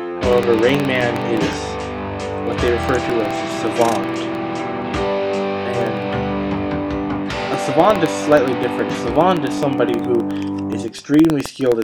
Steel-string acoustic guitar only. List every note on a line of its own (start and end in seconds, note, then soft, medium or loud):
0.00 0.24 C4 soft
0.00 0.24 F4 soft
0.00 0.23 A4 soft
0.24 1.00 G3 medium
0.24 1.02 B3 medium
0.24 1.02 D4 medium
0.24 1.02 A4 medium
1.01 1.40 G3 medium
1.01 1.41 B3 medium
1.01 1.41 D4 medium
1.01 1.40 A4 medium
1.41 2.22 G3 soft
1.41 2.21 B3 medium
1.41 2.19 D4 medium
1.41 2.18 A4 medium
2.19 2.60 B3 soft
2.19 2.59 D4 medium
2.19 2.58 A4 soft
2.59 3.37 E2 medium
2.59 3.37 B2 medium
2.59 3.37 E3 medium
2.59 3.39 G3 medium
2.59 3.38 E4 medium
2.59 3.40 G4 medium
3.38 3.77 E3 medium
3.38 3.77 G3 medium
3.38 3.77 E4 medium
3.38 3.76 G4 medium
3.77 4.56 E2 medium
3.77 4.56 B2 medium
3.77 4.56 E3 medium
3.77 4.58 G3 medium
3.77 4.56 E4 medium
3.77 4.56 G4 medium
4.57 4.96 E3 soft
4.57 4.95 G3 soft
4.57 4.96 E4 soft
4.57 4.95 G4 soft
4.95 5.74 G2 medium
4.95 5.74 D3 medium
4.95 5.73 G3 medium
4.95 5.74 B3 medium
4.95 5.74 D4 medium
4.95 5.75 G4 medium
5.74 6.13 G3 medium
5.74 6.12 B3 medium
5.74 6.12 D4 medium
5.74 6.12 G4 medium
6.13 6.92 G2 soft
6.13 6.92 D3 medium
6.13 6.92 G3 soft
6.13 6.92 B3 medium
6.13 6.91 D4 medium
6.13 6.91 G4 medium
6.92 7.32 G3 soft
6.92 7.31 B3 soft
6.92 7.31 D4 soft
6.92 7.31 G4 soft
7.26 10.76 G2 medium
7.31 10.81 D3 medium
7.31 10.85 G3 medium
7.39 10.89 B3 medium
7.39 10.93 D4 medium
7.46 10.96 G4 medium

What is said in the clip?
However, Rain Man is what they refer to as a savant. And a savant is slightly different. A savant is somebody who is extremely skilled